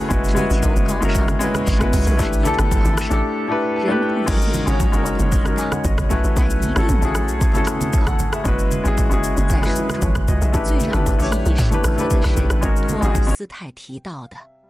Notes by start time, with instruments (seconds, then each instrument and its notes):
Already playing: grand piano A3 C#4 E4 F#4 G#4 A4 B4 B5
0.09 log drum bass F#1, grand piano G#3 C#4 E4 F#4 B4, kick, shaker
0.24 shaker
0.35 grand piano G#3 C#4 E4 F#4 B4, high conga, shaker
0.50 log drum bass G#1, shaker
0.63 kick, low conga, shaker
0.76 log drum bass F#1, high conga, shaker
0.89 shaker
1.01 log drum bass F#1, grand piano G#3 C#4 E4 F#4 A#4, shaker
1.15 kick, shaker
1.28 cross-stick, high conga, shaker
1.39 grand piano G#3 C#4 E4 F#4 B4, shaker
1.54 cross-stick, high conga, shaker
1.67 log drum bass G#1, kick, shaker
1.79 grand piano G#3 C#4 E4 F#4 B4, kick, cross-stick, high conga, shaker
1.93 log drum bass C#2, open hi-hat, high conga, low conga, shaker
2.07 log drum bass B1, shaker
2.17 log drum bass A1, grand piano A3 D4 E4 G4 B4, kick, shaker
2.33 shaker
2.43 grand piano A3 D4 E4 G4 A4, high conga, shaker
2.59 log drum bass G1, cross-stick, shaker
2.71 kick, low conga, shaker
2.85 log drum bass G#1, high conga, shaker
2.98 cross-stick, shaker
3.09 log drum bass A1, grand piano A3 D4 E4 G4 A4, shaker
3.48 grand piano A3 D4 E4 G4 B4
3.76 grand piano A5
3.88 grand piano A3 D4 E4 G4 B4
4.02 grand piano G5
4.26 log drum bass G#1, grand piano G#3 C#4 D#4 F#4 A#4, kick, crash, shaker
4.41 shaker
4.54 high conga, shaker
4.66 log drum bass G#1, grand piano G#3 C#4 D#4 F#4 C#5, shaker
4.80 kick, low conga, shaker
4.92 log drum bass F#1, grand piano G#3 C#4 D#4 F#4 A#4, high conga, shaker
5.06 shaker
5.19 log drum bass F#1, shaker
5.32 kick, shaker
5.44 grand piano G#3 C#4 D#4 F#4 A#4, cross-stick, high conga, shaker
5.58 grand piano G#5, shaker
5.72 grand piano A#4 F#5, cross-stick, high conga, shaker
5.84 log drum bass G#1, grand piano F#4 D#5, kick, shaker
5.98 grand piano C#5, kick, cross-stick, high conga, shaker
6.09 log drum bass B1, grand piano A3 C#4 E4 F#4 B4, high conga, low conga, shaker
6.24 log drum bass A1, shaker
6.37 log drum bass B1, kick, shaker
6.50 shaker
6.62 high conga, shaker
6.75 log drum bass G#1, grand piano A3 C#4 E4 F#4 A4, cross-stick, shaker
6.89 kick, low conga, shaker
7.01 log drum bass A1, grand piano A3 C#4 E4 F#4 G#4, high conga, shaker
7.15 cross-stick, shaker
7.28 log drum bass B1, shaker
7.41 kick, shaker
7.53 grand piano A3 C#4 E4 F#4 A4, high conga, shaker
7.67 cross-stick, shaker
7.81 high conga, shaker
7.93 grand piano C#5 A5, kick, shaker
8.07 grand piano A4 F#5, kick, cross-stick, high conga, shaker
8.19 high conga, low conga, shaker
8.33 grand piano G#4 E5, cross-stick, shaker
8.44 log drum bass F#1, grand piano G#3 C#4 E4 F#4 B4, kick, shaker
8.59 shaker
8.71 high conga, shaker
8.84 log drum bass G#1, grand piano G#3 C#4 E4 F#4 G#4, shaker
8.98 kick, low conga, shaker
9.10 log drum bass F#1, grand piano G#3 C#4 E4 F#4 G#4, high conga, shaker
9.24 shaker
9.37 log drum bass F#1, shaker
9.50 kick, shaker
9.62 grand piano G#3 C#4 E4 F#4 B4, cross-stick, high conga, shaker
9.76 shaker
9.89 cross-stick, high conga, shaker
10.02 log drum bass G#1, grand piano E4 C#5, kick, shaker
10.15 kick, cross-stick, high conga, shaker
10.28 log drum bass C#2, grand piano F#4 D#5, high conga, low conga, shaker
10.42 log drum bass B1, grand piano G#4 E5, shaker
10.52 log drum bass A1, grand piano A3 D4 E4 G4 B4, kick, shaker
10.68 shaker
10.80 high conga, shaker
10.92 log drum bass G1, grand piano A3 D4 E4 G4 B4, cross-stick, shaker
11.06 kick, low conga, shaker
11.18 log drum bass A1, grand piano A3 D4 E4 G4 C#5, high conga, shaker
11.32 cross-stick, shaker
11.46 log drum bass B1, shaker
11.58 log drum bass A2, kick, shaker
11.70 grand piano A3 D4 E4 G4 B4, high conga, shaker
11.84 log drum bass A1, cross-stick, shaker
11.96 grand piano A3 D4 E4 G4 B4, high conga, shaker
12.10 kick, shaker
12.23 log drum bass B1, grand piano A3 D4 E4 G4 B4, kick, cross-stick, high conga, shaker
12.37 log drum bass B1, high conga, low conga, shaker
12.50 log drum bass A1, cross-stick, shaker
12.61 log drum bass G#1, grand piano G#3 C#4 D#4 F#4 A#4, kick, shaker
12.76 shaker
12.89 high conga, shaker
13.01 log drum bass G#1, grand piano G#3 C#4 D#4 F#4 G#4, shaker
13.15 kick, low conga, shaker
13.27 log drum bass F#1, grand piano G#3 C#4 D#4 F#4 C#5, high conga, shaker